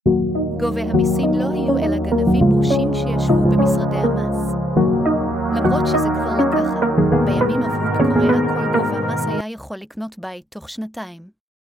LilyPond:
<<
  \new Staff \with { instrumentName = "Synth pluck" } { \time 4/4 \key ees \minor \tempo 4 = 102 r8 <ees' ees''>16 r8. <ges' ges''>16 r16 <ees' ees''>16 r8 <des' des''>16 <ees' ees''>16 r16 <bes bes'>16 r16 | r8 <des' des''>16 r8. <ees' ees''>16 r16 <des' des''>16 r8 <bes bes'>16 r4 | r8 <ees' ees''>16 r8. <ges' ges''>16 r16 <ees' ees''>16 r8 <des' des''>16 <ees' ees''>16 r16 <bes bes'>16 r16 | r8 <ces' ces''>16 r8. <des' des''>16 r16 <ces' ces''>16 r8 <bes bes'>16 r4 | }
  \new Staff \with { instrumentName = "Synth stab" } { \time 4/4 \key ees \minor <ees ges bes ges'>4~ <ees ges bes ges'>16 r16 <ees ges bes ges'>4. r8. <ees ges bes ges'>16 | <des f aes f'>4~ <des f aes f'>16 r16 <des f aes f'>16 <des f aes f'>4. r8. | <ees ges bes ges'>4~ <ees ges bes ges'>16 r16 <ees ges bes ges'>4. r8. <ees ges bes aes'>16 | <ees bes ces' aes'>4~ <ees bes ces' aes'>16 r16 <ees bes ces' aes'>16 <ees bes ces' aes'>4. r8. | }
  \new Staff \with { instrumentName = "Supersaw synth" } { \clef bass \time 4/4 \key ees \minor << { <ees, ges bes>1 | <des, f aes>1 | <ees, ges bes>1 | <aes, ces bes'>1 | } \\ { ees1 | des1 | ees1~ | ees1 | } >> }
>>